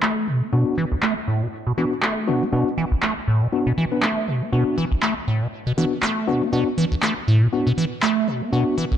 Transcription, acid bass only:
0.03 0.29 A3 loud
0.28 0.43 B2 medium
0.42 0.51 B3 medium
0.53 0.64 B2 medium
0.78 0.85 E3 medium
0.92 0.95 B1 medium
1.03 1.14 A3 loud
1.28 1.43 A2 medium
1.42 1.48 B2 medium
1.67 1.73 B2 medium
1.78 1.85 E3 loud
2.03 2.29 A3 loud
2.28 2.43 B2 medium
2.42 2.51 B3 medium
2.53 2.64 B2 medium
2.78 2.85 E3 loud
2.92 2.95 B1 medium
3.03 3.14 A3 loud
3.28 3.43 A2 medium
3.42 3.48 B2 medium
3.67 3.73 B2 medium
3.78 3.85 E3 loud
4.03 4.29 A3 loud
4.28 4.43 B2 medium
4.42 4.51 B3 medium
4.53 4.64 B2 medium
4.78 4.85 E3 loud
4.92 4.95 B1 medium
5.03 5.14 A3 loud
5.28 5.43 A2 medium
5.42 5.48 B2 medium
5.67 5.73 B2 medium
5.78 5.85 E3 loud
6.03 6.29 A3 loud
6.28 6.43 B2 medium
6.42 6.51 B3 medium
6.53 6.64 B2 medium
6.78 6.85 E3 medium
6.92 6.95 B1 medium
7.03 7.14 A3 loud
7.28 7.43 A2 medium
7.42 7.48 B2 medium
7.67 7.73 B2 medium
7.78 7.85 E3 loud
8.03 8.29 A3 loud
8.28 8.43 B2 medium
8.42 8.51 B3 medium
8.53 8.64 B2 medium
8.78 8.85 E3 loud
8.92 8.95 B1 medium

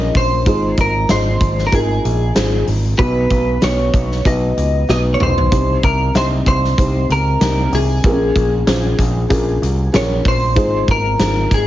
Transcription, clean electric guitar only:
0.00 0.16 D#5 medium
0.17 0.80 C5 medium
0.81 1.10 A#4 medium
1.11 1.66 C5 medium
1.67 1.73 A#4 medium
1.75 2.64 G#4 medium
2.99 3.64 B4 medium
3.64 4.26 C#5 medium
4.27 4.89 D#5 loud
4.90 4.97 D#5 medium
5.14 5.20 C#5 medium
5.23 5.84 C5 loud
5.84 6.16 A#4 medium
6.17 6.25 C5 loud
6.48 7.06 C5 medium
7.12 7.76 A#4 medium
7.75 10.01 G#4 loud
9.96 10.27 C#5 medium
10.28 10.91 C5 loud
10.91 11.54 A#4 medium
11.54 11.67 G#4 medium

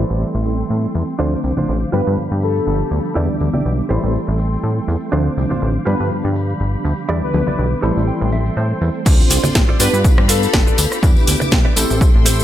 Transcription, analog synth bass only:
0.10 0.25 A1 medium
0.35 0.64 A1 medium
0.70 0.87 A2 medium
0.95 1.03 E2 medium
1.19 1.36 D2 loud
1.44 1.53 C2 medium
1.58 1.66 A1 soft
1.69 1.85 A1 medium
1.93 2.02 G2 loud
2.07 2.17 G2 medium
2.18 2.29 G2 soft
2.31 2.60 G2 medium
2.67 2.83 G1 medium
2.91 3.00 D2 medium
3.16 3.29 E2 loud
3.30 3.38 D2 soft
3.41 3.49 D2 medium
3.55 3.63 B1 soft
3.65 3.82 B1 medium
3.90 3.98 A1 loud
4.04 4.18 A1 medium
4.28 4.57 A1 medium
4.64 4.80 A2 medium
4.88 4.97 E2 loud
5.13 5.29 D2 loud
5.37 5.46 C2 medium
5.51 5.60 A1 soft
5.62 5.79 A1 medium
5.87 5.95 G2 loud
6.00 6.11 G2 medium
6.11 6.22 G2 soft
6.25 6.54 G2 loud
6.60 6.77 G1 medium
6.85 6.93 D2 loud
7.09 7.22 E2 loud
7.23 7.32 D2 soft
7.34 7.43 D2 medium
7.47 7.56 B1 soft
7.59 7.75 B1 medium
7.83 7.92 A1 loud
7.97 8.11 A1 medium
8.21 8.50 A1 medium
8.57 8.73 A2 medium
8.81 8.90 E2 medium
9.06 9.23 D2 loud
9.30 9.39 C2 loud
9.44 9.53 A1 soft
9.55 9.72 A1 medium
9.80 9.89 G2 loud
9.93 10.04 G2 medium
10.05 10.15 G2 soft
10.18 10.47 G2 loud
10.54 10.70 G1 medium
10.78 10.87 D2 medium
11.03 11.16 E2 loud
11.17 11.25 D2 soft
11.28 11.36 D2 medium
11.42 11.50 B1 soft
11.52 11.69 B1 medium
11.77 11.85 A1 loud
11.90 12.05 A1 medium
12.15 12.43 A1 loud

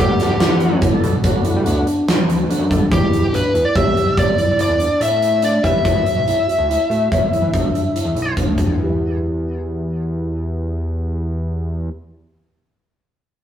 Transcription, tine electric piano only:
0.00 0.35 F#5 medium
0.40 0.58 E4 medium
0.60 0.79 F#4 medium
0.81 1.00 E4 medium
1.03 1.40 F#4 medium
1.45 1.63 E4 medium
1.65 1.84 D4 medium
1.86 2.05 D4 medium
2.08 2.45 F#4 medium
2.50 2.68 D4 medium
2.70 2.89 D4 medium
2.91 3.28 E4 medium
3.33 3.52 D4 medium
3.54 3.73 E4 medium
3.75 3.94 G4 medium
3.96 4.33 G4 medium
4.38 4.57 E4 medium
4.59 4.78 E4 medium
4.80 4.98 D4 medium
5.01 5.38 E4 medium
5.43 5.61 D4 medium
5.64 5.82 G4 medium
5.84 6.22 F#4 medium
6.27 6.45 E4 medium
6.47 6.66 F#4 medium
6.69 6.87 E4 medium
6.90 7.27 F#4 medium
7.32 7.51 E4 medium
7.53 7.71 D4 medium
7.74 7.93 D4 medium
7.95 8.32 E4 medium
8.37 8.55 D4 medium
8.57 8.76 D4 medium
8.78 11.89 E4 medium
8.78 11.93 G4 soft
8.86 11.97 B4 soft
8.90 12.01 E5 soft

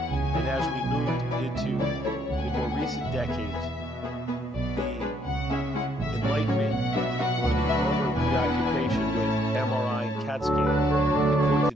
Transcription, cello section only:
0.10 0.71 C#3 soft
0.83 1.44 B2 medium
1.56 2.18 C#2 medium
2.30 2.92 D2 soft
3.03 3.66 E2 soft
3.78 4.41 B2 soft
4.53 5.14 B2 soft
5.26 5.87 C#3 soft
6.00 6.60 A2 medium
6.72 7.32 B2 medium
7.43 8.12 D2 medium
8.16 8.91 E2 medium
8.91 10.21 A2 soft
10.40 11.06 D2 medium
11.14 11.70 D2 medium

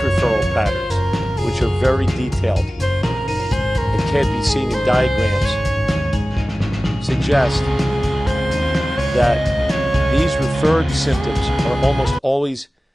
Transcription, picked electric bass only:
0.05 0.19 F#1 medium
0.17 0.44 C#2 medium
0.42 0.73 F#2 medium
0.90 1.10 F#1 medium
1.13 1.34 G#1 medium
1.36 1.57 F1 medium
1.61 1.81 F#1 loud
1.96 2.06 F#1 medium
2.07 2.28 C#2 medium
2.33 2.63 F#2 medium
2.79 3.00 F#1 medium
3.04 3.27 A#1 medium
3.27 3.48 F#1 medium
3.51 3.72 G#1 loud
3.87 4.01 G#1 medium
4.00 4.20 D#2 medium
4.23 4.53 G#2 medium
4.70 4.90 G#1 medium
4.94 5.14 C2 medium
5.17 5.38 F#1 medium
5.41 5.62 G#1 loud
5.77 5.91 G#1 medium
5.89 6.10 D#2 medium
6.13 6.43 G#2 medium
6.60 6.81 G#1 medium
6.84 7.04 A#1 medium
7.08 7.28 C2 medium
7.31 7.52 C#2 medium
7.66 7.77 C#2 medium
7.78 7.99 C2 medium
8.03 8.24 C#2 medium
8.27 8.47 C#2 medium
8.50 8.81 D#2 medium
8.98 9.18 C#2 medium
9.22 9.42 C#2 loud
9.58 9.88 C#2 medium
9.94 10.14 C2 medium
10.18 10.38 C#2 medium
10.40 10.60 C#2 medium
10.64 10.84 D#2 medium
10.87 11.28 C#2 medium
11.48 11.58 C#2 medium
11.59 11.79 C#2 medium
11.84 12.03 B1 medium
12.07 12.19 C#2 medium

